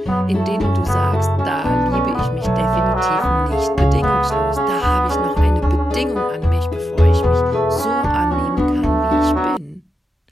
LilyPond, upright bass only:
\new Staff \with { instrumentName = "Upright bass" } { \clef bass \time 6/8 \key fis \minor \tempo 4. = 75 fis,4 fis,8 fis,4. | b,,4 b,,8 b,,4. | cis,4 cis,8 cis,4. | d,4 d,8 d,4. |
e,4 e,8 e,4. | d,4 d,8 d,4. | }